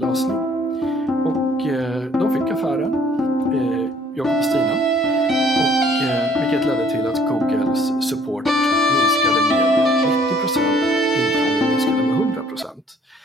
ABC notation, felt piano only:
X:1
M:4/4
L:1/8
Q:1/4=114
K:C
V:1 name="Felt piano"
C E2 D C C2 z | C E2 D C C2 z | D E2 D C C2 z | D E2 D C C2 z |
D E2 D C C2 z | D E2 D C C2 z |]